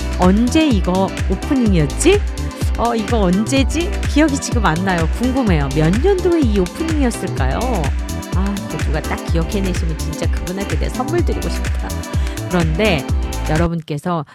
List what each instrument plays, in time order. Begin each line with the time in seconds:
Already playing: analog polysynth G3 B3 D4 F#5, clean electric guitar D4 E4 F#4, violin section E4 D5
0.00 analog synth bass B1, open hi-hat
0.13 clap, closed hi-hat, tambourine
0.23 kick, clap, closed hi-hat
0.36 muted clean electric guitar stroke, closed hi-hat, tambourine
0.47 analog synth bass E2, open hi-hat
0.60 closed hi-hat, tambourine
0.70 analog synth bass D2, clean electric guitar D4 E4 G4, kick, closed hi-hat
0.84 finger snap, closed hi-hat, tambourine
0.95 analog synth bass A2, finger snap, open hi-hat
1.07 analog synth bass B1, clean electric guitar D4 E4 G4, closed hi-hat, tambourine
1.18 analog synth bass B1, kick, clap, closed hi-hat
1.32 closed hi-hat, tambourine
1.42 analog synth bass D2, analog polysynth A3 C4 E4 G4, clean electric guitar C4 D4 G4, violin section D4 C5, open hi-hat
1.56 closed hi-hat, tambourine
1.65 analog synth bass D2, analog polysynth A3 C4 E4 G4, kick, closed hi-hat
1.79 analog synth bass D2, clean electric guitar C4 D4 G4, closed hi-hat, tambourine
1.90 analog synth bass A1, open hi-hat
2.03 clap, closed hi-hat, tambourine
2.13 kick, clap, closed hi-hat
2.26 muted clean electric guitar stroke, closed hi-hat, tambourine
2.38 analog synth bass D2, open hi-hat
2.51 closed hi-hat, tambourine
2.61 clean electric guitar C4 D4 G4, kick, closed hi-hat
2.75 analog synth bass D1, finger snap, closed hi-hat, tambourine
2.85 finger snap, open hi-hat
2.98 analog synth bass D2, clean electric guitar C4 D4 G4, closed hi-hat, tambourine
3.09 analog synth bass D2, kick, clap, closed hi-hat
3.22 closed hi-hat, tambourine
3.32 analog synth bass B2, analog polysynth A3 C4 E4 G4, open hi-hat
3.46 analog synth bass B2, closed hi-hat, tambourine
3.56 analog synth bass E2, analog polysynth G3 B3 D4 F#5, violin section E4 D5, muted clean electric guitar stroke, kick, closed hi-hat, tambourine
3.69 analog synth bass E2, clean electric guitar D4 E4 G4, closed hi-hat, tambourine
3.80 analog synth bass B1, open hi-hat
3.94 clap, closed hi-hat, tambourine
4.04 kick, clap, closed hi-hat
4.17 muted clean electric guitar stroke, closed hi-hat, tambourine
4.28 analog synth bass E2, open hi-hat
4.42 closed hi-hat, tambourine
4.51 analog synth bass D2, clean electric guitar D4 E4 G4, kick, closed hi-hat
4.65 finger snap, closed hi-hat, tambourine
4.76 analog synth bass A2, finger snap, open hi-hat
4.88 analog synth bass B1, clean electric guitar D4 E4 A4, closed hi-hat, tambourine
4.99 analog synth bass B1, kick, clap, closed hi-hat
5.13 closed hi-hat, tambourine
5.22 analog synth bass D2, analog polysynth A3 C4 E4 G4, clean electric guitar C4 D4 G4, violin section D4 C5, open hi-hat
5.36 closed hi-hat, tambourine
5.46 analog synth bass D2, analog polysynth G3 A3 C4 E4, kick, closed hi-hat
5.60 analog synth bass D2, clean electric guitar C4 D4 G4, closed hi-hat, tambourine
5.71 analog synth bass A1, open hi-hat
5.84 clap, closed hi-hat, tambourine
5.94 kick, clap, closed hi-hat
6.07 muted clean electric guitar stroke, closed hi-hat, tambourine
6.18 analog synth bass D2, open hi-hat
6.32 closed hi-hat, tambourine
6.41 clean electric guitar C4 D4 G4, kick, closed hi-hat, tambourine
6.55 analog synth bass D1, finger snap, closed hi-hat, tambourine
6.66 finger snap, open hi-hat
6.79 analog synth bass D2, clean electric guitar C4 D4 G4, closed hi-hat, tambourine
6.89 analog synth bass D2, kick, clap, closed hi-hat
7.02 closed hi-hat, tambourine
7.13 analog synth bass B2, analog polysynth A3 C4 E4 G4, open hi-hat
7.27 analog synth bass B2, closed hi-hat, tambourine
7.36 analog synth bass E2, analog polysynth G3 B3 D4 F#5, violin section E4 D5, muted clean electric guitar stroke, kick, closed hi-hat, cabasa
7.50 analog synth bass E2, clean electric guitar D4 E4 F#4, closed hi-hat, tambourine
7.61 analog synth bass B1, open hi-hat, cabasa
7.74 clap, closed hi-hat, tambourine, cabasa
7.85 kick, clap, closed hi-hat, cabasa
7.98 muted clean electric guitar stroke, closed hi-hat, tambourine
8.09 analog synth bass E2, open hi-hat, cabasa
8.23 closed hi-hat, tambourine, cabasa
8.32 analog synth bass D2, clean electric guitar D4 E4 A4, kick, closed hi-hat, cabasa
8.46 finger snap, closed hi-hat, tambourine
8.57 analog synth bass A2, finger snap, open hi-hat, cabasa
8.69 analog synth bass B1, clean electric guitar D4 E4 G4, closed hi-hat, tambourine, cabasa
8.80 analog synth bass B1, kick, clap, closed hi-hat, cabasa
8.93 closed hi-hat, tambourine
9.03 analog synth bass D2, analog polysynth A3 C4 E4 G4, clean electric guitar C4 D4 G4, violin section D4 C5, open hi-hat, cabasa
9.17 closed hi-hat, tambourine, cabasa
9.27 analog synth bass D2, analog polysynth A3 C4 E4 G4, kick, closed hi-hat, cabasa
9.40 analog synth bass D2, clean electric guitar C4 D4 G4, closed hi-hat, tambourine
9.52 analog synth bass A1, open hi-hat, cabasa
9.65 clap, closed hi-hat, tambourine, cabasa
9.75 kick, clap, closed hi-hat, cabasa
9.88 muted clean electric guitar stroke, closed hi-hat, tambourine
9.99 analog synth bass D2, open hi-hat, cabasa
10.12 closed hi-hat, tambourine, cabasa
10.23 clean electric guitar C4 D4 G4, kick, closed hi-hat, tambourine, cabasa
10.37 analog synth bass D1, finger snap, closed hi-hat, tambourine
10.47 finger snap, open hi-hat, cabasa
10.60 analog synth bass D2, clean electric guitar C4 D4 G4, closed hi-hat, tambourine, cabasa
10.71 analog synth bass D2, kick, clap, closed hi-hat, cabasa
10.84 closed hi-hat, tambourine
10.94 analog synth bass B2, analog polysynth A3 C4 E4 G4, open hi-hat, cabasa
11.08 analog synth bass B2, closed hi-hat, tambourine, cabasa
11.17 analog synth bass E2, analog polysynth G3 B3 D4 F#5, violin section E4 D5, muted clean electric guitar stroke, kick, closed hi-hat, cabasa
11.31 analog synth bass E2, clean electric guitar D4 E4 G4, closed hi-hat, tambourine
11.42 analog synth bass B1, open hi-hat, cabasa
11.55 clap, closed hi-hat, tambourine, cabasa
11.66 kick, clap, closed hi-hat, cabasa
11.79 muted clean electric guitar stroke, closed hi-hat, tambourine
11.90 analog synth bass E2, open hi-hat, cabasa
12.03 closed hi-hat, tambourine, cabasa
12.13 analog synth bass D2, clean electric guitar D4 E4 G4, kick, closed hi-hat, cabasa
12.26 finger snap, closed hi-hat, tambourine
12.37 analog synth bass A2, finger snap, open hi-hat, cabasa
12.50 analog synth bass B1, clean electric guitar D4 E4 F#4, closed hi-hat, tambourine, cabasa
12.61 analog synth bass B1, kick, clap, closed hi-hat, cabasa
12.75 closed hi-hat, tambourine
12.84 analog synth bass D2, analog polysynth A3 C4 E4 G4, clean electric guitar C4 D4 G4, violin section D4 C5 G5, open hi-hat, cabasa
12.99 closed hi-hat, tambourine, cabasa
13.08 analog synth bass D2, analog polysynth A3 C4 E4 G4, kick, closed hi-hat, cabasa
13.21 analog synth bass D2, clean electric guitar C4 D4 A4, closed hi-hat, tambourine
13.32 analog synth bass A1, open hi-hat, cabasa
13.46 clap, closed hi-hat, tambourine, cabasa
13.56 kick, clap, closed hi-hat, cabasa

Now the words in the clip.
언제 이거 오프닝이었지? 어, 이거 언제지? 기억이 지금 안 나요. 궁금해요. 몇 년도에 이 오프닝이었을까요? 아, 이거 누가 딱 기억해내시면 진짜 그분한테 내 선물 드리고 싶다. 그런데 여러분께서